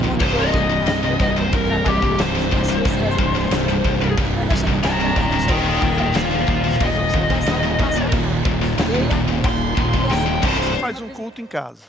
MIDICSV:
0, 0, Header, 1, 6, 480
1, 0, Start_track
1, 0, Key_signature, -3, "minor"
1, 0, Tempo, 659341
1, 152, Time_signature, 4, 2, 24, 8
1, 8438, End_track
2, 0, Start_track
2, 0, Title_t, "Lead electric guitar"
2, 0, Program_c, 0, 29
2, 161, Note_on_c, 0, 72, 103
2, 273, Note_off_c, 0, 72, 0
2, 286, Note_on_c, 0, 75, 127
2, 979, Note_off_c, 0, 75, 0
2, 1005, Note_on_c, 0, 72, 95
2, 1126, Note_off_c, 0, 72, 0
2, 1126, Note_on_c, 0, 70, 102
2, 1353, Note_off_c, 0, 70, 0
2, 1365, Note_on_c, 0, 67, 108
2, 1593, Note_off_c, 0, 67, 0
2, 1604, Note_on_c, 0, 72, 104
2, 3012, Note_off_c, 0, 72, 0
2, 3519, Note_on_c, 0, 79, 93
2, 3528, Note_on_c, 0, 82, 116
2, 3756, Note_off_c, 0, 82, 0
2, 3758, Note_off_c, 0, 79, 0
2, 3771, Note_on_c, 0, 79, 94
2, 3777, Note_on_c, 0, 82, 104
2, 3988, Note_off_c, 0, 79, 0
2, 4000, Note_off_c, 0, 82, 0
2, 4003, Note_on_c, 0, 70, 88
2, 4010, Note_on_c, 0, 79, 107
2, 4224, Note_off_c, 0, 70, 0
2, 4236, Note_off_c, 0, 79, 0
2, 4236, Note_on_c, 0, 70, 84
2, 4245, Note_on_c, 0, 79, 109
2, 4460, Note_off_c, 0, 70, 0
2, 4474, Note_off_c, 0, 79, 0
2, 4479, Note_on_c, 0, 72, 87
2, 4490, Note_on_c, 0, 77, 99
2, 4701, Note_off_c, 0, 72, 0
2, 4716, Note_off_c, 0, 77, 0
2, 4723, Note_on_c, 0, 72, 83
2, 4728, Note_on_c, 0, 77, 89
2, 4943, Note_off_c, 0, 72, 0
2, 4954, Note_off_c, 0, 77, 0
2, 4972, Note_on_c, 0, 75, 123
2, 5895, Note_off_c, 0, 75, 0
2, 6885, Note_on_c, 0, 84, 104
2, 7345, Note_off_c, 0, 84, 0
2, 7364, Note_on_c, 0, 79, 105
2, 7591, Note_off_c, 0, 79, 0
2, 7600, Note_on_c, 0, 72, 109
2, 7829, Note_off_c, 0, 72, 0
2, 8438, End_track
3, 0, Start_track
3, 0, Title_t, "Overdriven electric guitar"
3, 0, Program_c, 1, 29
3, 0, Note_on_c, 1, 39, 71
3, 0, Note_on_c, 1, 46, 81
3, 0, Note_on_c, 1, 51, 82
3, 131, Note_off_c, 1, 39, 0
3, 137, Note_off_c, 1, 46, 0
3, 142, Note_off_c, 1, 51, 0
3, 1349, Note_on_c, 1, 48, 77
3, 1578, Note_off_c, 1, 48, 0
3, 1616, Note_on_c, 1, 48, 93
3, 2072, Note_off_c, 1, 48, 0
3, 2090, Note_on_c, 1, 48, 107
3, 3265, Note_off_c, 1, 48, 0
3, 3274, Note_on_c, 1, 48, 73
3, 3501, Note_off_c, 1, 48, 0
3, 3530, Note_on_c, 1, 48, 92
3, 3989, Note_off_c, 1, 48, 0
3, 5190, Note_on_c, 1, 51, 81
3, 5419, Note_off_c, 1, 51, 0
3, 5448, Note_on_c, 1, 51, 90
3, 5907, Note_off_c, 1, 51, 0
3, 5926, Note_on_c, 1, 51, 115
3, 7096, Note_off_c, 1, 51, 0
3, 7105, Note_on_c, 1, 51, 87
3, 7335, Note_off_c, 1, 51, 0
3, 7366, Note_on_c, 1, 51, 81
3, 7593, Note_off_c, 1, 51, 0
3, 8438, End_track
4, 0, Start_track
4, 0, Title_t, "Distorted electric guitar"
4, 0, Program_c, 2, 30
4, 34, Note_on_c, 2, 46, 79
4, 37, Note_on_c, 2, 39, 66
4, 152, Note_off_c, 2, 39, 0
4, 153, Note_off_c, 2, 46, 0
4, 155, Note_on_c, 2, 36, 85
4, 157, Note_on_c, 2, 43, 91
4, 162, Note_on_c, 2, 48, 87
4, 380, Note_off_c, 2, 36, 0
4, 381, Note_off_c, 2, 43, 0
4, 383, Note_off_c, 2, 48, 0
4, 392, Note_on_c, 2, 43, 92
4, 397, Note_on_c, 2, 36, 77
4, 509, Note_off_c, 2, 43, 0
4, 514, Note_off_c, 2, 36, 0
4, 518, Note_on_c, 2, 43, 93
4, 522, Note_on_c, 2, 36, 72
4, 625, Note_off_c, 2, 36, 0
4, 629, Note_off_c, 2, 43, 0
4, 634, Note_on_c, 2, 36, 79
4, 637, Note_on_c, 2, 43, 81
4, 746, Note_off_c, 2, 43, 0
4, 750, Note_off_c, 2, 36, 0
4, 755, Note_on_c, 2, 43, 103
4, 759, Note_on_c, 2, 36, 70
4, 868, Note_off_c, 2, 43, 0
4, 871, Note_off_c, 2, 36, 0
4, 877, Note_on_c, 2, 43, 82
4, 879, Note_on_c, 2, 36, 76
4, 986, Note_off_c, 2, 43, 0
4, 990, Note_off_c, 2, 36, 0
4, 995, Note_on_c, 2, 43, 75
4, 999, Note_on_c, 2, 36, 74
4, 1104, Note_off_c, 2, 36, 0
4, 1109, Note_off_c, 2, 43, 0
4, 1112, Note_on_c, 2, 36, 84
4, 1118, Note_on_c, 2, 43, 88
4, 1330, Note_off_c, 2, 36, 0
4, 1332, Note_off_c, 2, 43, 0
4, 1355, Note_on_c, 2, 43, 88
4, 1357, Note_on_c, 2, 36, 60
4, 1471, Note_off_c, 2, 43, 0
4, 1474, Note_off_c, 2, 36, 0
4, 1480, Note_on_c, 2, 43, 94
4, 1483, Note_on_c, 2, 36, 77
4, 1591, Note_off_c, 2, 36, 0
4, 1594, Note_off_c, 2, 43, 0
4, 1599, Note_on_c, 2, 36, 87
4, 1602, Note_on_c, 2, 43, 89
4, 1712, Note_off_c, 2, 43, 0
4, 1717, Note_off_c, 2, 36, 0
4, 1720, Note_on_c, 2, 43, 84
4, 1725, Note_on_c, 2, 36, 59
4, 1829, Note_off_c, 2, 43, 0
4, 1832, Note_off_c, 2, 36, 0
4, 1838, Note_on_c, 2, 43, 82
4, 1841, Note_on_c, 2, 36, 71
4, 1953, Note_off_c, 2, 43, 0
4, 1955, Note_off_c, 2, 36, 0
4, 1962, Note_on_c, 2, 43, 98
4, 1964, Note_on_c, 2, 36, 67
4, 2066, Note_off_c, 2, 36, 0
4, 2072, Note_off_c, 2, 43, 0
4, 2075, Note_on_c, 2, 36, 73
4, 2080, Note_on_c, 2, 43, 98
4, 2291, Note_off_c, 2, 36, 0
4, 2294, Note_off_c, 2, 43, 0
4, 2320, Note_on_c, 2, 43, 86
4, 2323, Note_on_c, 2, 36, 69
4, 2438, Note_off_c, 2, 43, 0
4, 2440, Note_off_c, 2, 36, 0
4, 2447, Note_on_c, 2, 43, 91
4, 2448, Note_on_c, 2, 36, 68
4, 2552, Note_off_c, 2, 36, 0
4, 2555, Note_off_c, 2, 43, 0
4, 2561, Note_on_c, 2, 36, 81
4, 2564, Note_on_c, 2, 43, 81
4, 2671, Note_off_c, 2, 43, 0
4, 2675, Note_off_c, 2, 36, 0
4, 2680, Note_on_c, 2, 43, 85
4, 2683, Note_on_c, 2, 36, 73
4, 2789, Note_off_c, 2, 43, 0
4, 2795, Note_off_c, 2, 36, 0
4, 2798, Note_on_c, 2, 43, 87
4, 2804, Note_on_c, 2, 36, 69
4, 2909, Note_off_c, 2, 43, 0
4, 2911, Note_off_c, 2, 36, 0
4, 2918, Note_on_c, 2, 43, 91
4, 2920, Note_on_c, 2, 36, 65
4, 3032, Note_off_c, 2, 36, 0
4, 3035, Note_off_c, 2, 43, 0
4, 3041, Note_on_c, 2, 36, 75
4, 3043, Note_on_c, 2, 43, 88
4, 3255, Note_off_c, 2, 36, 0
4, 3256, Note_off_c, 2, 43, 0
4, 3281, Note_on_c, 2, 43, 85
4, 3284, Note_on_c, 2, 36, 79
4, 3391, Note_off_c, 2, 43, 0
4, 3394, Note_off_c, 2, 36, 0
4, 3400, Note_on_c, 2, 43, 92
4, 3403, Note_on_c, 2, 36, 77
4, 3516, Note_off_c, 2, 36, 0
4, 3518, Note_off_c, 2, 43, 0
4, 3525, Note_on_c, 2, 36, 86
4, 3526, Note_on_c, 2, 43, 98
4, 3633, Note_off_c, 2, 43, 0
4, 3637, Note_off_c, 2, 36, 0
4, 3642, Note_on_c, 2, 43, 87
4, 3646, Note_on_c, 2, 36, 70
4, 3754, Note_off_c, 2, 43, 0
4, 3756, Note_off_c, 2, 36, 0
4, 3762, Note_on_c, 2, 43, 88
4, 3765, Note_on_c, 2, 36, 76
4, 3875, Note_off_c, 2, 43, 0
4, 3877, Note_off_c, 2, 36, 0
4, 3884, Note_on_c, 2, 43, 86
4, 3885, Note_on_c, 2, 36, 79
4, 3996, Note_off_c, 2, 36, 0
4, 3999, Note_on_c, 2, 39, 98
4, 4000, Note_off_c, 2, 43, 0
4, 4004, Note_on_c, 2, 46, 89
4, 4011, Note_on_c, 2, 51, 100
4, 4224, Note_off_c, 2, 39, 0
4, 4226, Note_off_c, 2, 46, 0
4, 4230, Note_off_c, 2, 51, 0
4, 4244, Note_on_c, 2, 39, 68
4, 4244, Note_on_c, 2, 46, 87
4, 4353, Note_off_c, 2, 46, 0
4, 4357, Note_off_c, 2, 39, 0
4, 4362, Note_on_c, 2, 46, 86
4, 4366, Note_on_c, 2, 39, 69
4, 4478, Note_off_c, 2, 39, 0
4, 4479, Note_off_c, 2, 46, 0
4, 4486, Note_on_c, 2, 39, 87
4, 4490, Note_on_c, 2, 46, 88
4, 4591, Note_off_c, 2, 46, 0
4, 4593, Note_off_c, 2, 39, 0
4, 4600, Note_on_c, 2, 46, 85
4, 4602, Note_on_c, 2, 39, 75
4, 4715, Note_off_c, 2, 46, 0
4, 4717, Note_off_c, 2, 39, 0
4, 4724, Note_on_c, 2, 46, 83
4, 4726, Note_on_c, 2, 39, 66
4, 4833, Note_off_c, 2, 46, 0
4, 4836, Note_off_c, 2, 39, 0
4, 4842, Note_on_c, 2, 46, 79
4, 4845, Note_on_c, 2, 39, 67
4, 4953, Note_off_c, 2, 39, 0
4, 4954, Note_off_c, 2, 46, 0
4, 4961, Note_on_c, 2, 39, 67
4, 4963, Note_on_c, 2, 46, 87
4, 5175, Note_off_c, 2, 39, 0
4, 5176, Note_off_c, 2, 46, 0
4, 5199, Note_on_c, 2, 46, 87
4, 5203, Note_on_c, 2, 39, 78
4, 5311, Note_off_c, 2, 46, 0
4, 5315, Note_off_c, 2, 39, 0
4, 5320, Note_on_c, 2, 46, 102
4, 5323, Note_on_c, 2, 39, 78
4, 5431, Note_off_c, 2, 39, 0
4, 5432, Note_off_c, 2, 46, 0
4, 5440, Note_on_c, 2, 39, 84
4, 5441, Note_on_c, 2, 46, 85
4, 5547, Note_off_c, 2, 46, 0
4, 5549, Note_off_c, 2, 39, 0
4, 5555, Note_on_c, 2, 46, 89
4, 5558, Note_on_c, 2, 39, 63
4, 5664, Note_off_c, 2, 46, 0
4, 5669, Note_off_c, 2, 39, 0
4, 5673, Note_on_c, 2, 46, 81
4, 5678, Note_on_c, 2, 39, 80
4, 5787, Note_off_c, 2, 46, 0
4, 5790, Note_off_c, 2, 39, 0
4, 5796, Note_on_c, 2, 46, 89
4, 5799, Note_on_c, 2, 39, 72
4, 5903, Note_off_c, 2, 39, 0
4, 5905, Note_off_c, 2, 46, 0
4, 5912, Note_on_c, 2, 39, 70
4, 5914, Note_on_c, 2, 46, 77
4, 6130, Note_off_c, 2, 39, 0
4, 6131, Note_off_c, 2, 46, 0
4, 6151, Note_on_c, 2, 46, 80
4, 6155, Note_on_c, 2, 39, 70
4, 6267, Note_off_c, 2, 46, 0
4, 6269, Note_off_c, 2, 39, 0
4, 6276, Note_on_c, 2, 46, 81
4, 6277, Note_on_c, 2, 39, 64
4, 6381, Note_off_c, 2, 39, 0
4, 6383, Note_off_c, 2, 46, 0
4, 6390, Note_on_c, 2, 39, 84
4, 6392, Note_on_c, 2, 46, 90
4, 6505, Note_off_c, 2, 46, 0
4, 6506, Note_off_c, 2, 39, 0
4, 6513, Note_on_c, 2, 46, 76
4, 6515, Note_on_c, 2, 39, 70
4, 6618, Note_off_c, 2, 46, 0
4, 6620, Note_off_c, 2, 39, 0
4, 6626, Note_on_c, 2, 46, 83
4, 6629, Note_on_c, 2, 39, 64
4, 6740, Note_off_c, 2, 46, 0
4, 6746, Note_off_c, 2, 39, 0
4, 6749, Note_on_c, 2, 46, 86
4, 6754, Note_on_c, 2, 39, 66
4, 6869, Note_off_c, 2, 39, 0
4, 6872, Note_off_c, 2, 46, 0
4, 6877, Note_on_c, 2, 39, 68
4, 6879, Note_on_c, 2, 46, 78
4, 7092, Note_off_c, 2, 39, 0
4, 7092, Note_off_c, 2, 46, 0
4, 7115, Note_on_c, 2, 46, 76
4, 7117, Note_on_c, 2, 39, 64
4, 7230, Note_off_c, 2, 39, 0
4, 7230, Note_off_c, 2, 46, 0
4, 7239, Note_on_c, 2, 39, 81
4, 7239, Note_on_c, 2, 46, 99
4, 7347, Note_off_c, 2, 39, 0
4, 7351, Note_off_c, 2, 46, 0
4, 7356, Note_on_c, 2, 39, 86
4, 7359, Note_on_c, 2, 46, 86
4, 7466, Note_off_c, 2, 46, 0
4, 7472, Note_off_c, 2, 39, 0
4, 7475, Note_on_c, 2, 46, 77
4, 7481, Note_on_c, 2, 39, 72
4, 7589, Note_off_c, 2, 39, 0
4, 7592, Note_on_c, 2, 36, 94
4, 7594, Note_off_c, 2, 46, 0
4, 7599, Note_on_c, 2, 43, 104
4, 7603, Note_on_c, 2, 48, 113
4, 7784, Note_off_c, 2, 36, 0
4, 7788, Note_off_c, 2, 43, 0
4, 7790, Note_off_c, 2, 48, 0
4, 8438, End_track
5, 0, Start_track
5, 0, Title_t, "Fingered electric bass"
5, 0, Program_c, 3, 33
5, 0, Note_on_c, 3, 34, 91
5, 137, Note_off_c, 3, 34, 0
5, 149, Note_on_c, 3, 24, 109
5, 383, Note_off_c, 3, 24, 0
5, 390, Note_on_c, 3, 24, 101
5, 620, Note_off_c, 3, 24, 0
5, 624, Note_on_c, 3, 24, 90
5, 861, Note_off_c, 3, 24, 0
5, 871, Note_on_c, 3, 24, 106
5, 1105, Note_off_c, 3, 24, 0
5, 1113, Note_on_c, 3, 24, 84
5, 1345, Note_off_c, 3, 24, 0
5, 1351, Note_on_c, 3, 24, 91
5, 1585, Note_off_c, 3, 24, 0
5, 1593, Note_on_c, 3, 24, 104
5, 1826, Note_off_c, 3, 24, 0
5, 1838, Note_on_c, 3, 24, 99
5, 2068, Note_off_c, 3, 24, 0
5, 2076, Note_on_c, 3, 24, 116
5, 2308, Note_off_c, 3, 24, 0
5, 2318, Note_on_c, 3, 24, 100
5, 2549, Note_off_c, 3, 24, 0
5, 2554, Note_on_c, 3, 24, 90
5, 2787, Note_off_c, 3, 24, 0
5, 2797, Note_on_c, 3, 24, 107
5, 3028, Note_off_c, 3, 24, 0
5, 3040, Note_on_c, 3, 24, 84
5, 3270, Note_off_c, 3, 24, 0
5, 3278, Note_on_c, 3, 24, 90
5, 3509, Note_off_c, 3, 24, 0
5, 3519, Note_on_c, 3, 24, 97
5, 3750, Note_off_c, 3, 24, 0
5, 3759, Note_on_c, 3, 26, 88
5, 3995, Note_off_c, 3, 26, 0
5, 3995, Note_on_c, 3, 27, 118
5, 4228, Note_off_c, 3, 27, 0
5, 4239, Note_on_c, 3, 27, 88
5, 4469, Note_off_c, 3, 27, 0
5, 4482, Note_on_c, 3, 27, 93
5, 4711, Note_off_c, 3, 27, 0
5, 4717, Note_on_c, 3, 27, 109
5, 4948, Note_off_c, 3, 27, 0
5, 4953, Note_on_c, 3, 27, 95
5, 5186, Note_off_c, 3, 27, 0
5, 5197, Note_on_c, 3, 27, 88
5, 5428, Note_off_c, 3, 27, 0
5, 5432, Note_on_c, 3, 27, 102
5, 5666, Note_off_c, 3, 27, 0
5, 5674, Note_on_c, 3, 27, 108
5, 5906, Note_off_c, 3, 27, 0
5, 5914, Note_on_c, 3, 27, 100
5, 6146, Note_off_c, 3, 27, 0
5, 6153, Note_on_c, 3, 27, 86
5, 6383, Note_off_c, 3, 27, 0
5, 6388, Note_on_c, 3, 27, 98
5, 6623, Note_off_c, 3, 27, 0
5, 6632, Note_on_c, 3, 27, 91
5, 6865, Note_off_c, 3, 27, 0
5, 6874, Note_on_c, 3, 27, 84
5, 7105, Note_off_c, 3, 27, 0
5, 7112, Note_on_c, 3, 27, 85
5, 7344, Note_off_c, 3, 27, 0
5, 7349, Note_on_c, 3, 27, 91
5, 7583, Note_off_c, 3, 27, 0
5, 7594, Note_on_c, 3, 24, 98
5, 7816, Note_off_c, 3, 24, 0
5, 8438, End_track
6, 0, Start_track
6, 0, Title_t, "Drums"
6, 29, Note_on_c, 9, 43, 92
6, 102, Note_off_c, 9, 43, 0
6, 145, Note_on_c, 9, 49, 61
6, 149, Note_on_c, 9, 36, 124
6, 218, Note_off_c, 9, 49, 0
6, 222, Note_off_c, 9, 36, 0
6, 391, Note_on_c, 9, 36, 89
6, 464, Note_off_c, 9, 36, 0
6, 631, Note_on_c, 9, 49, 69
6, 639, Note_on_c, 9, 38, 120
6, 703, Note_off_c, 9, 49, 0
6, 712, Note_off_c, 9, 38, 0
6, 872, Note_on_c, 9, 36, 97
6, 945, Note_off_c, 9, 36, 0
6, 1113, Note_on_c, 9, 36, 125
6, 1113, Note_on_c, 9, 49, 60
6, 1185, Note_off_c, 9, 49, 0
6, 1186, Note_off_c, 9, 36, 0
6, 1354, Note_on_c, 9, 36, 96
6, 1427, Note_off_c, 9, 36, 0
6, 1473, Note_on_c, 9, 36, 79
6, 1546, Note_off_c, 9, 36, 0
6, 1592, Note_on_c, 9, 49, 70
6, 1601, Note_on_c, 9, 38, 108
6, 1665, Note_off_c, 9, 49, 0
6, 1674, Note_off_c, 9, 38, 0
6, 1837, Note_on_c, 9, 36, 88
6, 1910, Note_off_c, 9, 36, 0
6, 2077, Note_on_c, 9, 36, 115
6, 2077, Note_on_c, 9, 49, 68
6, 2149, Note_off_c, 9, 49, 0
6, 2150, Note_off_c, 9, 36, 0
6, 2319, Note_on_c, 9, 36, 90
6, 2391, Note_off_c, 9, 36, 0
6, 2557, Note_on_c, 9, 49, 70
6, 2566, Note_on_c, 9, 38, 126
6, 2630, Note_off_c, 9, 49, 0
6, 2639, Note_off_c, 9, 38, 0
6, 2799, Note_on_c, 9, 36, 85
6, 2872, Note_off_c, 9, 36, 0
6, 3039, Note_on_c, 9, 36, 113
6, 3039, Note_on_c, 9, 49, 63
6, 3112, Note_off_c, 9, 36, 0
6, 3112, Note_off_c, 9, 49, 0
6, 3280, Note_on_c, 9, 36, 99
6, 3352, Note_off_c, 9, 36, 0
6, 3399, Note_on_c, 9, 36, 72
6, 3472, Note_off_c, 9, 36, 0
6, 3518, Note_on_c, 9, 49, 60
6, 3527, Note_on_c, 9, 38, 99
6, 3591, Note_off_c, 9, 49, 0
6, 3600, Note_off_c, 9, 38, 0
6, 3758, Note_on_c, 9, 36, 90
6, 3831, Note_off_c, 9, 36, 0
6, 3991, Note_on_c, 9, 49, 69
6, 3998, Note_on_c, 9, 36, 125
6, 4063, Note_off_c, 9, 49, 0
6, 4071, Note_off_c, 9, 36, 0
6, 4237, Note_on_c, 9, 36, 95
6, 4310, Note_off_c, 9, 36, 0
6, 4476, Note_on_c, 9, 49, 60
6, 4485, Note_on_c, 9, 38, 109
6, 4549, Note_off_c, 9, 49, 0
6, 4558, Note_off_c, 9, 38, 0
6, 4717, Note_on_c, 9, 36, 88
6, 4790, Note_off_c, 9, 36, 0
6, 4952, Note_on_c, 9, 49, 66
6, 4956, Note_on_c, 9, 36, 113
6, 5025, Note_off_c, 9, 49, 0
6, 5029, Note_off_c, 9, 36, 0
6, 5196, Note_on_c, 9, 36, 92
6, 5269, Note_off_c, 9, 36, 0
6, 5315, Note_on_c, 9, 36, 69
6, 5388, Note_off_c, 9, 36, 0
6, 5434, Note_on_c, 9, 49, 65
6, 5443, Note_on_c, 9, 38, 115
6, 5507, Note_off_c, 9, 49, 0
6, 5516, Note_off_c, 9, 38, 0
6, 5674, Note_on_c, 9, 36, 95
6, 5747, Note_off_c, 9, 36, 0
6, 5910, Note_on_c, 9, 49, 79
6, 5913, Note_on_c, 9, 36, 126
6, 5982, Note_off_c, 9, 49, 0
6, 5986, Note_off_c, 9, 36, 0
6, 6154, Note_on_c, 9, 36, 99
6, 6227, Note_off_c, 9, 36, 0
6, 6394, Note_on_c, 9, 49, 64
6, 6402, Note_on_c, 9, 38, 117
6, 6466, Note_off_c, 9, 49, 0
6, 6475, Note_off_c, 9, 38, 0
6, 6633, Note_on_c, 9, 36, 94
6, 6706, Note_off_c, 9, 36, 0
6, 6873, Note_on_c, 9, 36, 114
6, 6876, Note_on_c, 9, 49, 61
6, 6946, Note_off_c, 9, 36, 0
6, 6948, Note_off_c, 9, 49, 0
6, 7114, Note_on_c, 9, 36, 96
6, 7187, Note_off_c, 9, 36, 0
6, 7234, Note_on_c, 9, 36, 73
6, 7307, Note_off_c, 9, 36, 0
6, 7363, Note_on_c, 9, 38, 60
6, 7436, Note_off_c, 9, 38, 0
6, 7593, Note_on_c, 9, 36, 117
6, 7593, Note_on_c, 9, 57, 98
6, 7666, Note_off_c, 9, 36, 0
6, 7666, Note_off_c, 9, 57, 0
6, 8438, End_track
0, 0, End_of_file